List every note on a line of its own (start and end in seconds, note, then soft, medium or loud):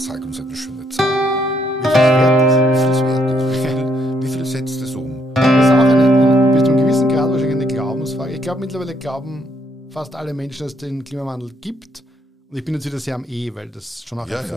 0.00 0.58 C4 soft
0.99 3.34 G4 medium
1.84 4.55 D#4 soft
1.94 5.35 C3 soft
1.94 5.06 C4 medium
5.36 11.99 C3 soft
5.41 11.48 G3 soft
5.41 9.55 C4 soft